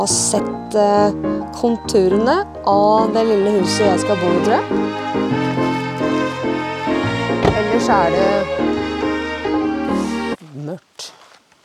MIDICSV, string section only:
0, 0, Header, 1, 2, 480
1, 0, Start_track
1, 0, Key_signature, -4, "major"
1, 0, Tempo, 432588
1, 114, Time_signature, 4, 2, 24, 8
1, 11492, End_track
2, 0, Start_track
2, 0, Title_t, "String section"
2, 0, Program_c, 0, 48
2, 3308, Note_on_c, 0, 68, 67
2, 3481, Note_off_c, 0, 68, 0
2, 3488, Note_on_c, 0, 70, 78
2, 3490, Note_on_c, 0, 61, 59
2, 3494, Note_on_c, 0, 67, 58
2, 3939, Note_off_c, 0, 61, 0
2, 3941, Note_off_c, 0, 67, 0
2, 3962, Note_off_c, 0, 70, 0
2, 3975, Note_on_c, 0, 70, 113
2, 3981, Note_on_c, 0, 63, 77
2, 3984, Note_on_c, 0, 67, 85
2, 4421, Note_off_c, 0, 70, 0
2, 4454, Note_off_c, 0, 63, 0
2, 4457, Note_off_c, 0, 67, 0
2, 4460, Note_on_c, 0, 72, 105
2, 4467, Note_on_c, 0, 63, 75
2, 4470, Note_on_c, 0, 67, 77
2, 4937, Note_off_c, 0, 63, 0
2, 4937, Note_off_c, 0, 72, 0
2, 4939, Note_on_c, 0, 68, 94
2, 4950, Note_on_c, 0, 60, 68
2, 4950, Note_on_c, 0, 63, 70
2, 5221, Note_off_c, 0, 68, 0
2, 5227, Note_off_c, 0, 60, 0
2, 5228, Note_off_c, 0, 63, 0
2, 5234, Note_on_c, 0, 68, 95
2, 5241, Note_on_c, 0, 60, 71
2, 5242, Note_on_c, 0, 63, 74
2, 5377, Note_off_c, 0, 67, 0
2, 5850, Note_off_c, 0, 68, 0
2, 5854, Note_off_c, 0, 60, 0
2, 5854, Note_off_c, 0, 63, 0
2, 5888, Note_on_c, 0, 69, 105
2, 5890, Note_on_c, 0, 60, 82
2, 5891, Note_on_c, 0, 63, 73
2, 6171, Note_off_c, 0, 69, 0
2, 6176, Note_off_c, 0, 63, 0
2, 6179, Note_off_c, 0, 60, 0
2, 6184, Note_on_c, 0, 69, 107
2, 6190, Note_on_c, 0, 63, 73
2, 6193, Note_on_c, 0, 60, 75
2, 6629, Note_off_c, 0, 69, 0
2, 6662, Note_off_c, 0, 63, 0
2, 6668, Note_on_c, 0, 72, 116
2, 6673, Note_on_c, 0, 69, 83
2, 6676, Note_on_c, 0, 63, 81
2, 7101, Note_off_c, 0, 60, 0
2, 7129, Note_off_c, 0, 69, 0
2, 7137, Note_off_c, 0, 63, 0
2, 7143, Note_on_c, 0, 69, 107
2, 7144, Note_off_c, 0, 72, 0
2, 7150, Note_on_c, 0, 63, 84
2, 7151, Note_on_c, 0, 60, 75
2, 7616, Note_on_c, 0, 70, 127
2, 7621, Note_off_c, 0, 69, 0
2, 7621, Note_on_c, 0, 61, 100
2, 7626, Note_on_c, 0, 65, 87
2, 7765, Note_off_c, 0, 60, 0
2, 7765, Note_off_c, 0, 63, 0
2, 8274, Note_off_c, 0, 70, 0
2, 8279, Note_off_c, 0, 61, 0
2, 8282, Note_off_c, 0, 65, 0
2, 8287, Note_on_c, 0, 70, 105
2, 8293, Note_on_c, 0, 61, 78
2, 8295, Note_on_c, 0, 65, 82
2, 8730, Note_off_c, 0, 70, 0
2, 8733, Note_off_c, 0, 61, 0
2, 8734, Note_off_c, 0, 65, 0
2, 8757, Note_on_c, 0, 73, 116
2, 8761, Note_on_c, 0, 65, 82
2, 8763, Note_on_c, 0, 68, 94
2, 9524, Note_off_c, 0, 68, 0
2, 9531, Note_off_c, 0, 73, 0
2, 9537, Note_on_c, 0, 68, 117
2, 9541, Note_on_c, 0, 60, 80
2, 9541, Note_on_c, 0, 63, 81
2, 9674, Note_off_c, 0, 65, 0
2, 10002, Note_off_c, 0, 63, 0
2, 10014, Note_off_c, 0, 68, 0
2, 10016, Note_on_c, 0, 63, 80
2, 10016, Note_on_c, 0, 70, 109
2, 10450, Note_off_c, 0, 60, 0
2, 10490, Note_on_c, 0, 68, 92
2, 10492, Note_off_c, 0, 70, 0
2, 10633, Note_off_c, 0, 63, 0
2, 10675, Note_off_c, 0, 68, 0
2, 10680, Note_on_c, 0, 67, 88
2, 10683, Note_on_c, 0, 58, 69
2, 10684, Note_on_c, 0, 61, 69
2, 10962, Note_on_c, 0, 68, 86
2, 10971, Note_off_c, 0, 67, 0
2, 11149, Note_off_c, 0, 61, 0
2, 11151, Note_off_c, 0, 68, 0
2, 11155, Note_on_c, 0, 70, 96
2, 11160, Note_on_c, 0, 67, 78
2, 11162, Note_on_c, 0, 61, 74
2, 11492, Note_off_c, 0, 58, 0
2, 11492, Note_off_c, 0, 61, 0
2, 11492, Note_off_c, 0, 67, 0
2, 11492, Note_off_c, 0, 70, 0
2, 11492, End_track
0, 0, End_of_file